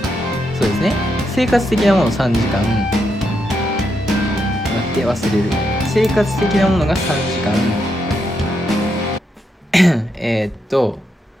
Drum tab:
CC |----------------|----------------|----------------|x---------------|
RD |x-x-x-x-x-x-x-x-|x-x-x-x-x-x-x-x-|x-x-x-x-x-x-----|----------------|
HH |----------------|----------------|----------------|----o---o---o---|
SD |----o-------o---|----o-------oo-o|----o--------o--|----o-o-----o--o|
T1 |----------------|----------------|------------o---|----------------|
T2 |----------------|----------------|--------------o-|----------------|
FT |----------------|----------------|---------------o|----------------|
BD |o-----o-o-o-----|o-----o-o-o-----|o-----o-o-o-----|o-------o-o-----|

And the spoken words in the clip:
そうですね。生活的なもの3時間。待って忘れる。生活的なものが3時間。えっと